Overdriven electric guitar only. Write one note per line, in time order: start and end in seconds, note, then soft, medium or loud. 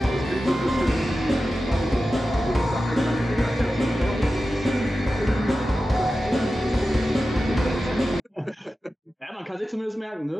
0.02 0.45 C3 loud
0.02 0.46 G3 loud
0.02 0.28 C4 loud
0.02 0.26 E4 loud
0.02 0.25 G4 loud
0.07 0.23 C5 loud
0.25 0.46 E4 medium
0.25 0.48 G4 medium
0.25 0.49 C5 medium
0.29 0.44 C4 medium
0.46 0.86 C4 medium
0.46 0.87 E4 medium
0.46 0.88 G4 medium
0.50 0.89 C5 medium
0.88 1.30 F2 loud
0.88 1.30 C3 loud
0.88 1.13 F3 loud
0.88 1.11 A3 loud
0.88 1.09 C4 medium
0.92 1.09 F4 loud
1.09 1.30 A3 medium
1.09 1.31 C4 medium
1.09 1.33 F4 medium
1.13 1.28 F3 medium
1.29 1.52 F3 medium
1.29 1.51 A3 medium
1.29 1.50 C4 medium
1.33 1.48 F4 loud
1.50 1.94 C3 medium
1.50 1.70 F3 medium
1.50 1.71 A3 medium
1.50 1.73 C4 medium
1.50 1.74 F4 loud
1.54 1.94 F2 medium
1.71 1.94 F3 medium
1.71 1.93 A3 medium
1.71 1.92 C4 medium
1.75 1.90 F4 medium
1.91 2.13 A3 medium
1.91 2.14 C4 medium
1.91 2.15 F4 medium
1.96 2.12 F3 medium
2.11 2.52 F2 medium
2.11 2.54 C3 loud
2.11 2.35 F3 medium
2.11 2.34 A3 medium
2.11 2.32 C4 loud
2.16 2.30 F4 medium
2.31 2.54 A3 medium
2.31 2.53 C4 medium
2.31 2.52 F4 medium
2.36 2.53 F3 medium
2.53 2.96 A#2 loud
2.53 2.96 F3 medium
2.53 2.76 A#3 loud
2.53 2.76 D4 loud
2.53 2.74 F4 loud
2.57 2.72 A#4 loud
2.73 2.95 D4 medium
2.73 2.96 F4 medium
2.73 2.97 A#4 medium
2.77 2.92 A#3 medium
2.93 3.16 A#3 medium
2.93 3.15 D4 medium
2.93 3.14 F4 medium
2.98 3.12 A#4 loud
3.14 3.34 A#3 medium
3.14 3.37 D4 medium
3.14 3.38 F4 medium
3.14 3.39 A#4 medium
3.18 3.60 A#2 medium
3.18 3.60 F3 medium
3.35 3.59 A#3 medium
3.35 3.59 D4 medium
3.39 3.57 F4 medium
3.39 3.55 A#4 medium
3.56 3.78 D4 medium
3.56 3.79 F4 medium
3.56 3.78 A#4 medium
3.60 3.77 A#3 medium
3.76 3.98 A#2 medium
3.76 3.98 F3 medium
3.76 3.99 A#3 loud
3.76 3.98 D4 medium
3.76 3.98 F4 medium
3.76 3.98 A#4 loud
3.98 4.17 G2 medium
3.98 4.19 D3 medium
3.98 4.20 G3 medium
3.98 4.20 B3 medium
3.98 4.23 D4 medium
3.98 4.22 G4 loud
4.19 4.62 G2 medium
4.19 4.63 D3 medium
4.19 4.43 G3 loud
4.19 4.42 B3 loud
4.23 4.41 D4 loud
4.23 4.39 G4 loud
4.40 4.62 B3 medium
4.40 4.64 D4 medium
4.40 4.65 G4 medium
4.45 4.60 G3 medium
4.62 4.84 G3 medium
4.62 4.84 B3 medium
4.62 4.83 D4 medium
4.66 4.82 G4 medium
4.83 5.28 G2 medium
4.83 5.27 D3 medium
4.83 5.02 G3 medium
4.83 5.04 B3 medium
4.83 5.05 D4 medium
4.83 5.07 G4 medium
5.03 5.28 G3 medium
5.03 5.27 B3 medium
5.03 5.26 D4 medium
5.08 5.24 G4 medium
5.25 5.49 B3 medium
5.25 5.49 D4 medium
5.25 5.50 G4 medium
5.30 5.47 G3 medium
5.47 5.88 G2 medium
5.47 5.88 D3 medium
5.47 5.70 G3 medium
5.47 5.69 B3 loud
5.47 5.68 D4 loud
5.51 5.66 G4 loud
5.67 5.89 G3 medium
5.67 5.89 B3 medium
5.67 5.88 D4 medium
5.67 5.88 G4 medium
5.88 6.31 D2 loud
5.88 6.29 A2 medium
5.88 6.14 D3 loud
5.88 6.12 A3 medium
5.92 6.09 F#4 loud
6.10 6.33 A3 medium
6.10 6.33 F#4 medium
6.15 6.31 D3 medium
6.30 6.54 A2 medium
6.30 6.53 D3 medium
6.30 6.52 A3 loud
6.35 6.51 F#4 medium
6.52 6.96 D2 medium
6.52 6.70 A2 medium
6.52 6.72 D3 medium
6.52 6.73 A3 medium
6.52 6.75 F#4 medium
6.71 7.13 A2 medium
6.71 6.96 D3 medium
6.71 6.94 A3 medium
6.76 6.91 F#4 loud
6.92 7.15 A3 medium
6.92 7.15 F#4 medium
6.97 7.14 D3 medium
7.12 7.53 D2 loud
7.12 7.55 A2 loud
7.12 7.37 D3 medium
7.12 7.34 A3 medium
7.17 7.32 F#4 medium
7.33 7.56 A3 medium
7.33 7.54 F#4 medium
7.38 7.56 D3 medium
7.54 7.97 F2 loud
7.54 7.98 C3 medium
7.54 7.79 F3 loud
7.54 7.78 A3 loud
7.58 7.76 C4 loud
7.58 7.75 F4 loud
7.75 7.97 A3 medium
7.75 7.99 C4 medium
7.75 8.01 F4 medium
7.80 7.96 F3 medium
7.97 8.19 F3 medium
7.97 8.19 A3 medium
7.97 8.17 C4 medium
8.01 8.16 F4 loud